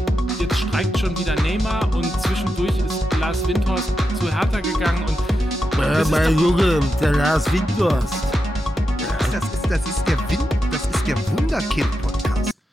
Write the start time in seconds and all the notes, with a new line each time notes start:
Already playing: F#3 F#4
0.07 G#3, kick, closed hi-hat
0.18 G#1 B3, closed hi-hat, high woodblock
0.29 B3, clap, open hi-hat
0.40 G#1, closed hi-hat, high woodblock
0.51 kick, clap, closed hi-hat
0.62 G#3, closed hi-hat, high woodblock
0.73 G#2 A#3, open hi-hat
0.84 G#2, closed hi-hat
0.94 A#3, kick, closed hi-hat, high woodblock
1.05 F#1 G#3, closed hi-hat
1.16 F#3, open hi-hat, high woodblock
1.27 F#1, closed hi-hat
1.38 kick, clap, closed hi-hat, high woodblock
1.49 G#3, closed hi-hat
1.60 G#1, open hi-hat
1.71 G#1, closed hi-hat, high woodblock
1.81 G#3, kick, closed hi-hat
1.92 G#1 B3, closed hi-hat, high woodblock
2.03 B3, open hi-hat
2.14 G#1, closed hi-hat, high woodblock
2.25 kick, clap, closed hi-hat
2.36 G#3, closed hi-hat
2.47 G#2 A#3, open hi-hat, high woodblock
2.58 G#1, closed hi-hat
2.68 A#3, kick, closed hi-hat, high woodblock
2.79 G#1 G#3, closed hi-hat
2.90 F#3, open hi-hat, high woodblock
3.01 G#1, closed hi-hat
3.12 kick, clap, closed hi-hat
3.23 G#3, closed hi-hat, high woodblock
3.34 B1, open hi-hat
3.44 B1, closed hi-hat, high woodblock
3.55 G#3, kick, closed hi-hat
3.66 G#1 B3, closed hi-hat, high woodblock
3.77 B3, clap, open hi-hat
3.88 G#1, closed hi-hat
3.99 kick, clap, closed hi-hat, high woodblock
4.10 G#3, closed hi-hat
4.21 G#2 A#3, open hi-hat, high woodblock
4.31 G#2, closed hi-hat
4.42 A#3, kick, closed hi-hat, high woodblock
4.53 F#1 G#3, closed hi-hat
4.64 D#4, open hi-hat
4.75 F#1, closed hi-hat, high woodblock
4.86 B3, kick, clap, closed hi-hat
4.97 G#3, closed hi-hat, high woodblock
5.07 G#1, open hi-hat
5.18 G#1, closed hi-hat, high woodblock
5.29 G#3 C#4, kick, closed hi-hat, high woodblock
5.40 G#1 B3, closed hi-hat
5.51 B3, open hi-hat
5.62 G#1, closed hi-hat, high woodblock
5.73 kick, clap, closed hi-hat
5.84 G#3, closed hi-hat, high woodblock
5.94 G#2 A#3, open hi-hat
6.05 G#1, closed hi-hat, high woodblock
6.16 A#3, kick, closed hi-hat
6.27 G#1, closed hi-hat
6.38 F#3, open hi-hat, high woodblock
6.49 G#1, closed hi-hat
6.60 kick, clap, closed hi-hat, high woodblock
6.70 G#3, closed hi-hat
6.81 B1 G#3, open hi-hat, high woodblock
6.92 B1, closed hi-hat
7.03 G#3, kick, closed hi-hat
7.14 G#1 B3, closed hi-hat, high woodblock
7.25 B3, clap, open hi-hat
7.36 G#1, closed hi-hat, high woodblock
7.47 kick, clap, closed hi-hat
7.58 G#3, closed hi-hat, high woodblock
7.68 G#2 A#3, open hi-hat
7.79 G#2, closed hi-hat
7.90 A#3, kick, closed hi-hat, high woodblock
8.01 F#1, closed hi-hat
8.12 F#3, open hi-hat, zap, high woodblock
8.23 F#1, closed hi-hat
8.34 kick, clap, closed hi-hat, high woodblock
8.44 G#3, closed hi-hat
8.55 G#1 G#3, open hi-hat
8.66 G#1, closed hi-hat, high woodblock
8.77 G#3, kick, closed hi-hat
8.88 G#1 B3, closed hi-hat, high woodblock
8.99 B3, open hi-hat
9.10 G#1, closed hi-hat, high woodblock
9.21 kick, clap, closed hi-hat
9.31 G#3, closed hi-hat
9.42 G#2 A#3, open hi-hat, high woodblock
9.53 G#1, closed hi-hat
9.64 A#3, kick, closed hi-hat, high woodblock
9.75 G#1, closed hi-hat
9.86 F#3, open hi-hat, high woodblock
9.97 G#1, closed hi-hat
10.08 kick, clap, closed hi-hat
10.18 G#3, closed hi-hat, high woodblock
10.29 B1 G#3, open hi-hat
10.40 B1, closed hi-hat, high woodblock
10.51 G#3, kick, closed hi-hat
10.62 G#1 B3, closed hi-hat, high woodblock
10.73 B3, clap, open hi-hat
10.84 G#1, closed hi-hat
10.94 kick, clap, closed hi-hat, high woodblock
11.05 G#3, closed hi-hat
11.16 G#2 A#3, open hi-hat, high woodblock
11.27 G#2, closed hi-hat
11.38 A#3, kick, closed hi-hat, high woodblock
11.49 F#1, closed hi-hat
11.60 G#3, open hi-hat
11.71 F#1, closed hi-hat, high woodblock
11.81 G#3, kick, clap, closed hi-hat
11.92 G#3, closed hi-hat, high woodblock
12.03 G#1, closed hi-hat
12.09 closed hi-hat
12.14 G#1, closed hi-hat, high woodblock
12.19 closed hi-hat
12.25 G#3 C#4 F#4, kick, high woodblock
12.36 G#1 G#3 B3, closed hi-hat
12.47 G#3 B3, open hi-hat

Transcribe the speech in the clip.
jetzt streikt schon wieder Neymar und zwischendurch ist Lars Windhorst zu Hertha gegangen und äh, mein Junge, der Lars Windhorst. Ja, das, ist, das, ist, das, ist der Wind, das ist der Wunderkind-Podcast.